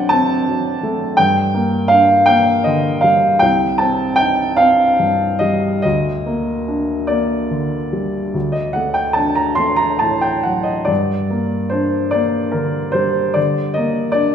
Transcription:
Already playing: F#2 F#3 A3 C4 D4 D5 D#5 F#5 G5
0.09 C4 A5
0.48 F#3
0.83 A3
1.17 G2 G5
1.54 A#3
1.88 D4 F5
2.26 A#3 G5
2.64 D3 D#5
3.01 G3 F5
3.39 C2 G5
3.78 C4 A5
4.16 D#4 G5
4.57 C4 F5
4.99 G2
5.39 G3 D#5
5.82 D2 D#5
6.26 A#3
6.68 D4
7.07 A#3 D5
7.51 D3
7.93 G3
8.34 D2
8.52 D#5
8.73 A3 F#5
8.94 G5
9.13 D4 A5
9.35 A#5
9.55 A3 C6
9.76 A#5
9.99 A2 A5
10.21 G5
10.43 F#3 F#5
10.63 D#5
10.85 G2 D5
11.30 A#3
11.70 D4 C5
12.11 A#3 D5
12.51 D3 A#4
12.92 G3 C5
13.34 D3 D5
13.74 A#3 D#5
14.12 D4 D5

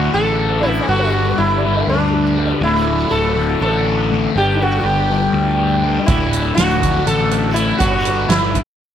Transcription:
Already playing: D2 A2 D3 F#4 D5 E5 F#5
0.14 A1 A4
0.63 D2 A2 D3 E4
0.88 G1 G2 D3 G3 F#4 B4 B5
1.38 G1 E4
1.64 G2 D3 G3
1.87 D2 D4
2.37 G2 D3 G3
2.61 D1 D2 A2 D3 E4 E5 F#5
3.11 D1 A4
3.36 D2 A2 D3
3.61 A1 A4
4.11 D2 A2 D3
4.35 G1 G2 D3 G3 G4 B4 D5 G5
4.62 F#4
4.83 G1 G4
5.09 G2 D3 G3
5.33 D2
5.83 G2 D3 G3
6.06 D1 D2 A2 D3 E4 E5 F#5, kick, closed hi-hat
6.33 closed hi-hat
6.55 D1 F#4, snare, closed hi-hat
6.81 D2 A2 D3, kick, closed hi-hat
7.06 A1 A4, closed hi-hat
7.31 closed hi-hat
7.54 D2 A2 D3 E4, closed hi-hat
7.78 G1 G2 D3 G3 F#4 B4 D5 B5, kick, closed hi-hat
8.05 closed hi-hat
8.29 G1 E4, snare, closed hi-hat
8.54 G2 D3 G3, kick, closed hi-hat

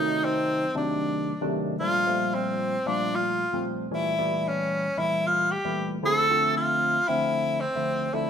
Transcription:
Already playing: C3 D#3 F#3 A3 D#4
0.24 C4
0.74 C3 D#3 F#3 A3 D4
1.41 C3 D#3 F#3 A3 D4
1.80 A#2 F3 G3 A3 D4 F4
2.06 A#2 F3 G3 A3 F4
2.34 C4
2.86 A#2 F3 G3 A3 D4 F4
3.15 F4
3.53 A#2 F3 G3 A3 C4
3.91 A#2 E3 G3 A3 C#4 E4
4.18 A#2 E3 G3 A3 E4
4.48 C#4
4.97 A#2 E3 G3 A3 E4
5.27 F4
5.51 G4
5.64 A#2 E3 G3 A3 E4
6.02 D3 F3 A3 C4 E4 A4
6.30 D3 F3 A3 C4 E5
6.57 F4
7.08 D3 F3 A3 C4 E4
7.61 C4
7.75 D3 F3 A3 C4 E4
8.13 D3 F3 A3 C4 D4 E4

